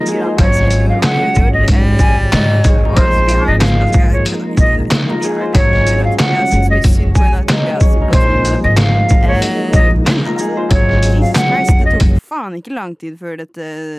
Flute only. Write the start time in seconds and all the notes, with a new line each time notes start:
0.38 C#5
0.89 F5
1.04 F#5
1.53 D#5
2.00 G#5
2.96 C5
3.47 D#5
3.61 F5
4.13 C#5
4.59 D#5
5.55 C#5
6.04 F5
6.19 F#5
6.70 D#5
7.16 G#5
8.12 C5
8.63 D#5
8.78 F5
9.28 C#5
9.73 D#5
10.70 C#5
11.21 F5
11.35 F#5
11.85 D#5